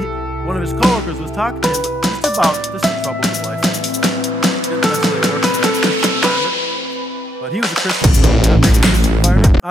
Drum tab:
CC |------------------------------------------------|------------------------------------------------|------------------------------------------------|------------------------------------------------|
HH |------------------------------------------------|x-----x-----x-----o-----x-----x-----x-----x-----|x-----x-----x-----o-----x-----x-----x-----x-----|x-----x-----x-----o-----x-----x-----x-----x-----|
SH |------------------------------------------------|---x-----------------x-----x--------------------|---x-----------x-----x--------------------------|---x-----------------x-----x--------------------|
CP |------------------------------------------------|------------------------------------------------|------------------------------------------------|------------------------------------------------|
SD |------------------------o-----------------------|o-----------o-----------o-----------o-----------|o-----------o-----------o-----------o-----------|o-----o-----o-----o-----o-----o-----o-----o-----|
BD |------------------------------------------------|------------------------------------------------|------------------------------------------------|------------------------------------------------|

CC |------------------------------------------------|x-----------------------------------------------|
HH |------------------------------------------------|x-----x-----x-----o-----x-----x-----x-----x-----|
SH |------------------------------------------------|---x-----------------x-----x--------------------|
CP |------------------------------------------------|------------------------x-----------------------|
SD |------------------------------------o---o---o---|------------------o-----o-----------------------|
BD |------------------------------------------------|o-----------------o-----------------------o-----|